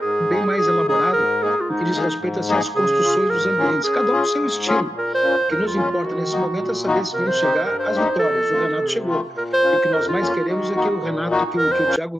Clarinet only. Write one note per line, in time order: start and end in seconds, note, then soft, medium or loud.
0.01 0.54 G#4 medium
0.57 0.85 G#4 medium
0.89 1.12 G#4 medium
1.13 1.44 A#4 medium
1.42 1.62 G#4 medium
1.61 1.71 F4 soft
1.70 2.23 D#4 medium
2.76 3.31 G#4 medium
3.30 3.83 A#4 medium
3.84 4.64 G#4 medium
4.98 5.10 A#4 medium
5.14 5.50 C5 loud
5.51 5.68 A#4 medium
5.66 6.06 F4 medium
6.05 6.88 F#4 medium
7.13 7.29 A#4 medium
7.28 7.65 C5 loud
7.65 7.78 A#4 medium
7.79 8.18 C5 medium
8.19 9.03 A4 medium
9.37 9.44 A#4 medium
9.53 9.95 C5 loud
9.93 10.07 A#4 medium
10.08 10.46 F4 medium
10.48 11.28 F#4 medium
11.57 11.73 A#4 loud
11.72 11.96 C5 loud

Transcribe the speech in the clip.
bem mais elaborado no que diz respeito assim, às construções dos ambientes, cada um com seu estilo. O que nos importa nesse momento é saber se vamos chegar às vitórias. O Renato chegou. E o que nós mais queremos é que o Renato, que o, que o Thiago